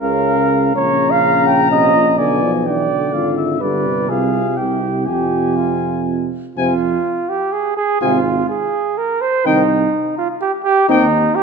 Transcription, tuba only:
0.00 0.72 C#2 medium
0.75 2.20 A#1 medium
2.19 3.15 B1 medium
3.14 3.63 G#1 soft
3.61 4.11 G1 soft
4.09 4.44 C2 medium
4.58 5.10 C2 soft
5.08 6.33 F2 soft
6.57 6.98 F2 medium
8.02 8.42 G#1 medium
9.46 9.86 C2 medium
10.89 11.29 D#2 medium

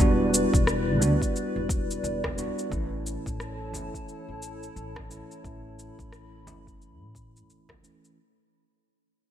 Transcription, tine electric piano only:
0.00 0.99 G3 medium
0.00 1.00 B3 medium
0.00 1.02 D4 medium
0.00 1.03 F#4 medium
0.99 2.33 G3 medium
0.99 2.34 B3 medium
0.99 2.35 D4 medium
0.99 2.35 F#4 medium
2.37 2.68 G3 medium
2.37 2.68 B3 medium
2.37 2.68 D4 medium
2.37 2.69 F#4 medium
2.69 3.69 E3 medium
2.69 3.70 A3 medium
2.69 3.71 C#4 medium
2.69 3.71 E4 medium
3.72 5.06 E3 medium
3.72 5.07 A3 medium
3.72 5.07 C#4 medium
3.76 5.08 E4 medium
5.09 5.41 E3 medium
5.09 5.41 A3 medium
5.09 5.41 C#4 medium
5.09 5.42 E4 medium
5.43 6.43 E3 medium
5.43 6.43 A3 medium
5.43 6.44 C#4 medium
5.43 6.45 E4 medium
6.45 7.79 E3 medium
6.45 7.80 A3 medium
6.45 7.80 C#4 medium
6.45 7.81 E4 medium
7.82 8.13 E3 medium
7.82 8.14 A3 medium
7.82 8.14 C#4 medium
7.82 8.14 E4 medium

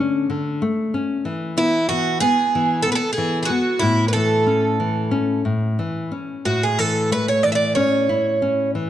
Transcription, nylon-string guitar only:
0.00 0.28 D3 medium
0.00 0.29 C#4 medium
0.30 0.61 D3 soft
0.62 0.93 A3 medium
0.94 1.25 C#4 soft
1.25 1.88 E3 medium
1.57 1.88 B3 soft
1.90 2.21 E3 soft
2.22 2.53 B3 medium
2.55 2.86 E3 medium
2.87 3.17 B3 soft
3.18 3.49 E3 soft
3.50 3.81 B3 soft
3.82 5.44 A2 medium
4.15 4.46 E3 soft
4.47 4.78 C#4 soft
4.80 5.11 E3 soft
5.11 5.43 C#4 soft
5.45 5.77 A2 soft
5.79 6.11 E3 soft
6.12 6.44 C#4 soft
6.45 8.89 A2 medium
6.79 7.10 E3 soft
7.11 7.42 A3 soft
7.44 7.75 E3 soft
7.76 8.08 C#4 medium
8.09 8.41 E4 soft
8.42 8.73 C#4 soft
8.75 8.89 E3 soft

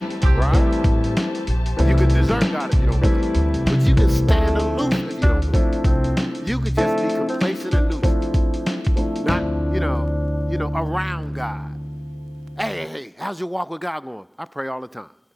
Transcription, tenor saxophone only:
4.30 4.77 A3 loud
4.80 4.90 C4 medium
5.22 5.40 D4 medium
5.85 6.32 C4 medium
6.78 7.25 A3 loud
7.30 7.40 C4 medium
7.73 7.90 D4 medium
9.29 11.12 D4 medium

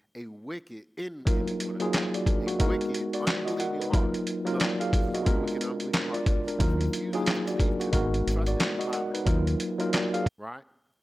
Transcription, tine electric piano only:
1.25 1.75 F#3 medium
1.25 1.75 A#3 medium
1.25 1.75 D#4 medium
1.25 1.76 F4 medium
1.25 1.76 A#4 medium
1.79 2.10 F#3 medium
1.79 1.93 A#3 medium
1.79 1.94 D#4 medium
1.79 1.94 F4 medium
1.79 1.94 G#4 medium
2.15 2.27 F#4 medium
2.15 2.27 D5 medium
2.28 2.47 D4 medium
2.28 2.46 A#4 medium
2.47 2.58 A#3 medium
2.47 2.59 F#4 medium
2.59 3.84 G#3 medium
2.59 2.68 A#3 medium
2.59 2.94 D#4 medium
2.59 2.94 F#4 medium
2.59 2.94 A#4 loud
2.66 3.88 B3 medium
3.14 3.45 F#4 medium
3.14 3.45 D5 medium
3.45 3.59 F#4 medium
3.45 3.59 D#5 medium
3.60 3.80 A#4 medium
3.60 3.79 F#5 medium
3.80 3.92 D#4 medium
3.80 4.12 B4 medium
3.91 4.41 F#3 medium
3.91 4.41 A#3 medium
3.91 4.42 D#4 medium
3.91 4.42 F4 medium
3.91 4.42 A#4 medium
4.45 4.76 F#3 medium
4.45 4.76 A#3 medium
4.45 4.77 D#4 medium
4.45 4.60 F4 medium
4.45 4.60 A#4 medium
4.60 4.80 F#4 medium
4.60 4.79 D5 medium
4.80 5.12 G#4 medium
4.80 5.12 F5 medium
5.14 5.46 F#4 medium
5.14 5.46 D#5 medium
5.25 6.50 G#3 medium
5.25 6.51 B3 medium
5.25 5.34 C#4 medium
5.25 5.60 F4 medium
5.25 5.61 A#4 loud
5.33 5.63 D4 medium
5.93 6.13 D4 medium
5.93 6.13 A#4 medium
6.13 6.45 F4 medium
6.13 6.45 D5 medium
6.47 6.79 D4 medium
6.47 6.60 A#4 medium
6.58 7.08 F#3 medium
6.58 7.08 A#3 medium
6.58 7.08 D#4 medium
6.58 7.09 F4 medium
6.58 7.09 A#4 medium
7.13 7.43 F#3 medium
7.13 7.27 A#3 medium
7.13 7.27 D#4 medium
7.13 7.27 F4 medium
7.13 7.27 G#4 medium
7.47 7.60 F#4 medium
7.47 7.60 D5 medium
7.61 7.80 D4 medium
7.61 7.80 A#4 medium
7.80 7.91 A#3 medium
7.80 7.92 F#4 medium
7.92 9.17 G#3 medium
7.92 8.01 A#3 medium
7.92 8.27 D#4 medium
7.92 8.27 F#4 medium
7.92 8.27 A#4 loud
7.99 9.21 B3 medium
8.47 8.78 F#4 medium
8.47 8.79 D5 medium
8.79 8.92 F#4 medium
8.79 8.92 D#5 medium
8.93 9.13 A#4 medium
8.93 9.13 F#5 medium
9.14 9.25 D#4 medium
9.14 9.45 B4 medium
9.25 9.74 F#3 medium
9.25 9.75 A#3 medium
9.25 9.75 D#4 medium
9.25 9.75 F4 medium
9.25 9.76 A#4 medium
9.78 10.09 F#3 medium
9.78 10.10 A#3 medium
9.78 10.10 D#4 medium
9.78 9.93 F4 medium
9.78 9.94 A#4 medium
9.93 10.13 F#4 medium
9.93 10.13 D5 medium
10.14 10.29 G#4 medium
10.14 10.29 F5 medium

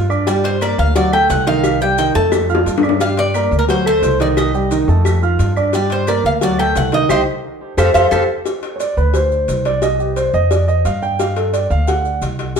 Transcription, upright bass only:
0.00 0.73 G2 medium
0.78 1.26 D2 loud
1.30 2.09 C2 medium
2.15 2.63 F2 loud
2.66 3.46 G2 medium
3.51 3.99 D2 loud
4.02 4.82 C2 medium
4.88 5.36 F2 loud
5.39 6.19 G2 medium
6.24 6.72 D2 medium
6.76 7.07 C2 medium
7.10 7.22 C2 loud
7.77 7.90 F2 loud
7.94 8.08 F2 loud
8.12 8.25 F2 loud
8.97 9.45 D2 medium
9.48 10.28 C2 medium
10.34 10.82 F2 medium
10.85 11.65 G2 medium
11.70 12.18 D2 loud
12.21 12.60 C2 medium

